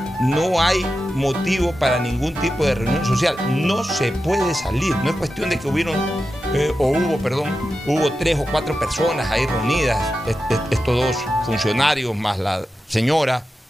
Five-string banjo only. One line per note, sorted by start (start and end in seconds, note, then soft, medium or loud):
0.33 0.38 G3 medium
0.33 0.39 C4 medium
0.33 0.39 E4 medium
0.84 0.90 G3 medium
0.84 0.90 B3 medium
0.84 0.90 D4 medium
1.34 1.40 G3 medium
1.34 1.41 B3 medium
1.34 1.41 D4 medium
1.86 1.92 A3 medium
1.86 1.88 D4 medium
2.37 2.43 A3 medium
2.37 2.39 D4 medium
2.88 2.94 G3 medium
2.88 2.94 B3 medium
2.88 2.94 D4 medium
3.39 3.45 G3 medium
3.39 3.45 B3 medium
3.39 3.45 D4 medium
3.90 3.96 G3 medium
3.90 3.96 B3 medium
3.90 3.96 D4 medium
4.41 4.47 G3 medium
4.41 4.47 B3 medium
4.41 4.47 D4 medium
8.73 8.86 D4 medium
8.87 8.97 D4 medium
8.98 9.22 D4 medium
9.12 9.37 A3 medium
9.23 9.47 D4 medium
9.37 9.74 A3 medium
9.49 9.62 D4 medium
9.63 9.74 D4 medium
9.74 10.11 A3 medium
9.88 10.23 C#4 medium
10.00 10.36 E4 medium
10.14 10.48 G4 medium
10.25 10.62 C#4 medium
10.40 10.74 E4 medium
10.51 10.76 G4 medium
10.64 10.74 A3 medium
10.76 11.12 A3 medium
10.90 11.25 C4 medium
11.01 11.15 D4 medium
11.16 11.41 D4 medium
11.27 11.64 C4 medium
11.41 11.52 D4 medium
11.53 11.77 D4 medium
11.66 11.78 A3 medium
11.78 11.92 D4 medium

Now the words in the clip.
no hay motivo para ningún tipo de reunión social. No se puede salir. No es cuestión de que hubieron, eh, o hubo, perdón, hubo tres o cuatro personas ahí reunidas, est- est- estos dos funcionarios más la señora